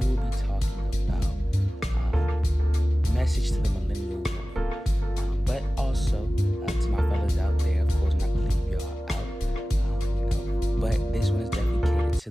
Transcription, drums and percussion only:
0.01 kick loud
0.01 closed hi-hat medium
0.32 closed hi-hat soft
0.61 kick loud
0.61 closed hi-hat medium
0.92 closed hi-hat soft
1.08 mid tom medium
1.22 kick loud
1.22 closed hi-hat medium
1.53 closed hi-hat soft
1.82 kick loud
1.82 cross-stick medium
1.82 closed hi-hat medium
2.14 mid tom medium
2.44 kick loud
2.44 closed hi-hat medium
2.74 closed hi-hat soft
3.04 kick loud
3.04 closed hi-hat medium
3.35 closed hi-hat soft
3.51 mid tom medium
3.65 kick loud
3.65 closed hi-hat medium
3.95 closed hi-hat soft
4.25 kick loud
4.25 cross-stick medium
4.25 closed hi-hat medium
4.86 kick loud
4.86 closed hi-hat medium
5.16 closed hi-hat soft
5.47 kick loud
5.47 closed hi-hat medium
5.77 closed hi-hat soft
5.93 mid tom medium
6.07 kick loud
6.07 closed hi-hat medium
6.38 closed hi-hat soft
6.68 kick loud
6.68 cross-stick medium
6.68 closed hi-hat medium
6.99 mid tom medium
7.28 kick loud
7.28 closed hi-hat medium
7.59 closed hi-hat soft
7.89 kick loud
7.89 closed hi-hat medium
8.20 closed hi-hat soft
8.35 mid tom medium
8.50 kick loud
8.50 closed hi-hat medium
8.79 closed hi-hat soft
9.10 kick loud
9.10 cross-stick medium
9.10 closed hi-hat medium
9.41 closed hi-hat soft
9.70 kick loud
9.70 closed hi-hat medium
10.01 closed hi-hat soft
10.31 kick loud
10.31 closed hi-hat medium
10.62 closed hi-hat soft
10.77 mid tom medium
10.92 kick loud
10.92 closed hi-hat medium
11.22 closed hi-hat soft
11.52 kick loud
11.52 cross-stick medium
11.52 closed hi-hat medium
11.83 mid tom medium
12.13 kick loud
12.13 closed hi-hat medium

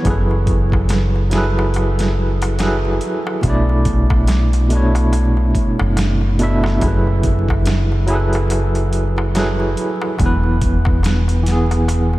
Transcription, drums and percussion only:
0.05 kick loud
0.05 closed hi-hat medium
0.05 darbuka tek medium
0.31 darbuka tek soft
0.47 kick medium
0.47 closed hi-hat medium
0.72 kick medium
0.72 darbuka tek medium
0.89 snare loud
0.89 closed hi-hat medium
0.89 darbuka tek medium
1.16 darbuka tek soft
1.31 snare loud
1.31 closed hi-hat medium
1.59 darbuka tek medium
1.74 closed hi-hat medium
1.74 darbuka tek medium
1.99 snare loud
1.99 closed hi-hat medium
1.99 darbuka tek soft
2.42 closed hi-hat medium
2.42 darbuka tek medium
2.59 snare loud
2.59 closed hi-hat medium
2.59 darbuka tek medium
2.85 darbuka tek soft
3.01 closed hi-hat medium
3.27 darbuka tek medium
3.43 kick loud
3.43 closed hi-hat medium
3.43 darbuka tek medium
3.69 darbuka tek soft
3.85 kick medium
3.85 closed hi-hat medium
4.10 kick medium
4.10 darbuka tek medium
4.27 snare loud
4.27 closed hi-hat medium
4.27 darbuka tek medium
4.53 closed hi-hat soft
4.53 darbuka tek soft
4.70 closed hi-hat medium
4.95 closed hi-hat soft
4.95 darbuka tek medium
5.13 closed hi-hat medium
5.13 darbuka tek medium
5.37 darbuka tek soft
5.55 kick medium
5.55 closed hi-hat medium
5.80 darbuka tek medium
5.97 snare loud
5.97 closed hi-hat medium
5.97 darbuka tek medium
6.21 darbuka tek soft
6.39 closed hi-hat medium
6.64 snare soft
6.64 darbuka tek medium
6.81 kick loud
6.81 closed hi-hat medium
6.81 darbuka tek medium
7.07 darbuka tek soft
7.23 kick medium
7.23 closed hi-hat medium
7.49 kick medium
7.49 darbuka tek medium
7.66 snare loud
7.66 closed hi-hat medium
7.66 darbuka tek medium
7.92 darbuka tek soft
8.08 closed hi-hat medium
8.33 closed hi-hat soft
8.33 darbuka tek medium
8.50 closed hi-hat medium
8.50 darbuka tek medium
8.75 closed hi-hat soft
8.75 darbuka tek soft
8.93 closed hi-hat medium
9.18 darbuka tek medium
9.35 snare loud
9.35 closed hi-hat medium
9.35 darbuka tek medium
9.60 darbuka tek soft
9.77 closed hi-hat medium
10.02 darbuka tek medium
10.18 kick loud
10.18 closed hi-hat medium
10.18 darbuka tek medium
10.44 darbuka tek soft
10.61 kick medium
10.61 closed hi-hat medium
10.85 kick medium
10.85 darbuka tek medium
11.03 snare loud
11.03 closed hi-hat medium
11.03 darbuka tek medium
11.28 closed hi-hat soft
11.28 darbuka tek soft
11.46 snare soft
11.46 closed hi-hat medium
11.71 closed hi-hat soft
11.71 darbuka tek medium
11.88 closed hi-hat medium
11.88 darbuka tek medium
12.13 darbuka tek soft

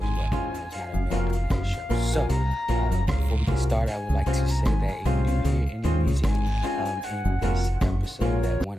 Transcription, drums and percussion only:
0.15 cabasa medium
0.31 kick medium
0.31 closed hi-hat medium
0.31 cabasa medium
0.54 closed hi-hat medium
0.54 cabasa medium
0.71 closed hi-hat medium
0.71 cabasa medium
0.94 cabasa medium
1.10 closed hi-hat medium
1.10 cabasa medium
1.33 closed hi-hat medium
1.33 cabasa medium
1.50 kick loud
1.50 cross-stick loud
1.50 closed hi-hat medium
1.50 cabasa medium
1.73 closed hi-hat medium
1.73 cabasa medium
1.90 closed hi-hat medium
1.90 cabasa medium
2.12 closed hi-hat medium
2.12 cabasa medium
2.29 closed hi-hat loud
2.29 cabasa medium
2.51 cabasa soft
2.68 closed hi-hat medium
2.68 cabasa medium
2.91 closed hi-hat medium
2.91 cabasa medium
3.07 kick loud
3.07 cross-stick loud
3.07 closed hi-hat loud
3.07 cabasa medium
3.07 long guiro medium
3.30 cabasa soft
3.47 kick medium
3.47 closed hi-hat medium
3.47 cabasa medium
3.69 closed hi-hat medium
3.69 cabasa medium
3.86 closed hi-hat medium
3.86 cabasa medium
4.09 cabasa medium
4.26 closed hi-hat medium
4.26 cabasa medium
4.48 closed hi-hat medium
4.48 cabasa medium
4.65 kick loud
4.65 cross-stick loud
4.65 closed hi-hat loud
4.65 cabasa medium
4.88 closed hi-hat medium
4.88 cabasa medium
5.05 closed hi-hat medium
5.05 cabasa medium
5.27 closed hi-hat medium
5.27 cabasa medium
5.44 closed hi-hat medium
5.44 cabasa medium
5.67 cabasa soft
5.83 closed hi-hat medium
5.83 cabasa medium
6.07 closed hi-hat medium
6.07 cabasa medium
6.24 kick loud
6.24 cross-stick loud
6.24 closed hi-hat loud
6.24 cabasa medium
6.24 long guiro medium
6.46 cabasa medium
6.63 closed hi-hat medium
6.63 cabasa soft
6.85 closed hi-hat medium
6.85 cabasa medium
7.02 closed hi-hat medium
7.02 cabasa medium
7.25 cabasa medium
7.42 closed hi-hat medium
7.42 cabasa medium
7.63 closed hi-hat medium
7.63 cabasa medium
7.81 kick loud
7.81 cross-stick loud
7.81 closed hi-hat loud
7.81 cabasa medium
8.03 closed hi-hat medium
8.03 cabasa medium
8.20 closed hi-hat medium
8.20 cabasa medium
8.43 closed hi-hat medium
8.43 cabasa medium
8.61 snare medium
8.61 cabasa medium

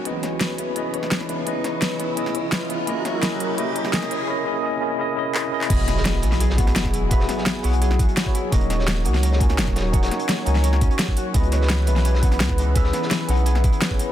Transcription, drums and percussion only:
0.05 closed hi-hat medium
0.23 snare soft
0.23 closed hi-hat medium
0.41 snare loud
0.41 closed hi-hat medium
0.58 closed hi-hat medium
0.76 closed hi-hat medium
0.94 closed hi-hat medium
1.03 snare soft
1.11 snare loud
1.11 closed hi-hat medium
1.20 snare soft
1.29 closed hi-hat medium
1.47 closed hi-hat medium
1.64 snare soft
1.64 closed hi-hat medium
1.82 snare loud
1.82 closed hi-hat medium
2.00 closed hi-hat medium
2.17 closed hi-hat medium
2.26 snare soft
2.35 closed hi-hat medium
2.52 snare loud
2.52 closed hi-hat medium
2.70 closed hi-hat medium
2.87 closed hi-hat loud
3.05 snare soft
3.05 closed hi-hat medium
3.23 snare loud
3.23 closed hi-hat loud
3.40 closed hi-hat medium
3.58 closed hi-hat loud
3.76 closed hi-hat medium
3.85 snare soft
3.93 snare loud
3.93 closed hi-hat loud
4.02 snare soft
4.11 closed hi-hat medium
5.35 clap loud
5.61 clap medium
5.70 kick loud
5.70 closed hi-hat medium
5.70 closed hi-hat loud
5.70 crash loud
5.79 closed hi-hat soft
5.88 snare soft
5.88 closed hi-hat medium
5.97 snare soft
6.05 snare loud
6.05 closed hi-hat medium
6.23 closed hi-hat medium
6.32 snare soft
6.32 closed hi-hat soft
6.40 closed hi-hat medium
6.40 closed hi-hat loud
6.50 snare medium
6.58 kick loud
6.58 closed hi-hat medium
6.67 snare soft
6.67 closed hi-hat soft
6.76 snare loud
6.76 closed hi-hat medium
6.76 closed hi-hat loud
6.85 kick medium
6.85 snare soft
6.93 closed hi-hat medium
7.11 kick loud
7.11 closed hi-hat medium
7.20 snare medium
7.29 snare soft
7.29 closed hi-hat medium
7.38 snare soft
7.46 snare loud
7.46 closed hi-hat medium
7.63 closed hi-hat medium
7.63 open hi-hat medium
7.73 closed hi-hat soft
7.82 closed hi-hat medium
7.91 snare soft
7.99 kick loud
7.99 closed hi-hat medium
8.09 closed hi-hat soft
8.17 snare loud
8.17 closed hi-hat medium
8.17 closed hi-hat loud
8.26 kick medium
8.35 closed hi-hat medium
8.52 kick loud
8.52 closed hi-hat medium
8.61 closed hi-hat soft
8.70 snare soft
8.70 closed hi-hat medium
8.79 snare soft
8.87 snare loud
8.87 closed hi-hat medium
9.05 closed hi-hat medium
9.14 snare soft
9.14 closed hi-hat soft
9.23 closed hi-hat medium
9.32 snare medium
9.40 kick loud
9.40 closed hi-hat medium
9.49 snare soft
9.49 closed hi-hat soft
9.58 snare loud
9.58 closed hi-hat medium
9.67 kick medium
9.67 snare soft
9.76 snare loud
9.76 closed hi-hat medium
9.93 kick loud
9.93 closed hi-hat medium
10.03 snare loud
10.03 closed hi-hat medium
10.11 snare soft
10.11 closed hi-hat medium
10.19 closed hi-hat medium
10.29 snare loud
10.29 closed hi-hat medium
10.46 closed hi-hat medium
10.55 snare soft
10.55 closed hi-hat soft
10.64 closed hi-hat medium
10.73 snare soft
10.81 kick loud
10.81 closed hi-hat medium
10.91 closed hi-hat soft
10.99 snare loud
10.99 closed hi-hat medium
11.08 kick medium
11.17 closed hi-hat medium
11.34 kick loud
11.34 closed hi-hat medium
11.43 closed hi-hat soft
11.52 snare soft
11.52 closed hi-hat medium
11.61 snare soft
11.70 snare loud
11.70 closed hi-hat medium
11.87 closed hi-hat medium
11.96 snare soft
11.96 closed hi-hat soft
12.05 closed hi-hat medium
12.14 snare medium
12.23 kick loud
12.23 closed hi-hat medium
12.31 snare soft
12.31 closed hi-hat soft
12.40 snare loud
12.40 closed hi-hat medium
12.49 kick medium
12.49 snare soft
12.58 closed hi-hat medium
12.76 kick loud
12.76 closed hi-hat medium
12.84 snare medium
12.93 snare soft
12.93 closed hi-hat medium
13.02 snare soft
13.11 snare loud
13.11 closed hi-hat medium
13.29 closed hi-hat medium
13.29 open hi-hat medium
13.37 closed hi-hat soft
13.46 closed hi-hat medium
13.55 snare soft
13.64 kick loud
13.64 closed hi-hat medium
13.73 closed hi-hat soft
13.82 snare loud
13.82 closed hi-hat medium
13.91 kick medium
13.99 closed hi-hat medium

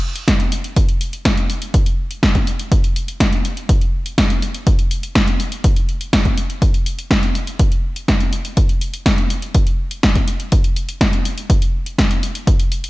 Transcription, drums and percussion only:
0.16 closed hi-hat soft
0.28 kick loud
0.28 snare loud
0.28 closed hi-hat medium
0.40 closed hi-hat soft
0.52 closed hi-hat medium
0.64 closed hi-hat soft
0.76 kick loud
0.76 closed hi-hat medium
0.89 closed hi-hat soft
1.01 closed hi-hat medium
1.13 closed hi-hat soft
1.25 kick loud
1.25 snare loud
1.25 closed hi-hat medium
1.37 closed hi-hat soft
1.50 closed hi-hat medium
1.62 closed hi-hat soft
1.74 kick loud
1.74 closed hi-hat medium
1.86 closed hi-hat soft
2.11 closed hi-hat soft
2.23 kick loud
2.23 snare loud
2.23 closed hi-hat medium
2.35 kick medium
2.35 closed hi-hat soft
2.47 closed hi-hat medium
2.59 closed hi-hat soft
2.72 kick loud
2.72 closed hi-hat medium
2.84 closed hi-hat soft
2.96 closed hi-hat medium
3.08 closed hi-hat soft
3.20 kick loud
3.20 snare loud
3.20 closed hi-hat medium
3.33 closed hi-hat soft
3.45 closed hi-hat medium
3.57 closed hi-hat soft
3.69 kick loud
3.69 closed hi-hat medium
3.81 closed hi-hat soft
4.06 closed hi-hat soft
4.18 kick loud
4.18 snare loud
4.18 closed hi-hat medium
4.30 closed hi-hat soft
4.42 closed hi-hat medium
4.54 closed hi-hat soft
4.67 kick loud
4.67 closed hi-hat medium
4.79 closed hi-hat soft
4.91 closed hi-hat medium
5.03 closed hi-hat soft
5.15 kick loud
5.15 snare loud
5.15 closed hi-hat medium
5.28 closed hi-hat soft
5.40 closed hi-hat medium
5.52 closed hi-hat soft
5.64 kick loud
5.64 closed hi-hat medium
5.76 closed hi-hat soft
5.89 closed hi-hat soft
6.01 closed hi-hat soft
6.13 kick loud
6.13 snare loud
6.13 closed hi-hat medium
6.25 kick medium
6.25 closed hi-hat soft
6.38 closed hi-hat medium
6.50 closed hi-hat soft
6.62 kick loud
6.62 closed hi-hat medium
6.74 closed hi-hat soft
6.86 closed hi-hat medium
6.99 closed hi-hat soft
7.11 kick loud
7.11 snare loud
7.11 closed hi-hat medium
7.23 closed hi-hat soft
7.35 closed hi-hat medium
7.47 closed hi-hat soft
7.59 kick loud
7.59 closed hi-hat medium
7.72 closed hi-hat soft
7.96 closed hi-hat soft
8.08 kick loud
8.08 snare loud
8.08 closed hi-hat medium
8.20 closed hi-hat soft
8.33 closed hi-hat medium
8.45 closed hi-hat soft
8.57 kick loud
8.57 closed hi-hat medium
8.69 closed hi-hat soft
8.81 closed hi-hat medium
8.94 closed hi-hat soft
9.06 kick loud
9.06 snare loud
9.06 closed hi-hat medium
9.18 closed hi-hat soft
9.30 closed hi-hat medium
9.42 closed hi-hat soft
9.55 kick loud
9.55 closed hi-hat medium
9.67 closed hi-hat soft
9.91 closed hi-hat soft
10.03 kick loud
10.03 snare loud
10.03 closed hi-hat medium
10.15 kick medium
10.15 closed hi-hat soft
10.28 closed hi-hat medium
10.40 closed hi-hat soft
10.52 kick loud
10.52 closed hi-hat medium
10.64 closed hi-hat soft
10.76 closed hi-hat medium
10.89 closed hi-hat soft
11.01 kick loud
11.01 snare loud
11.01 closed hi-hat medium
11.13 closed hi-hat soft
11.25 closed hi-hat medium
11.38 closed hi-hat soft
11.50 kick loud
11.50 closed hi-hat medium
11.62 closed hi-hat soft
11.86 closed hi-hat soft
11.98 kick loud
11.98 snare loud
11.98 closed hi-hat medium
12.11 closed hi-hat soft
12.23 closed hi-hat medium
12.35 closed hi-hat soft
12.47 kick loud
12.47 closed hi-hat medium
12.60 closed hi-hat soft
12.72 closed hi-hat medium
12.84 closed hi-hat soft

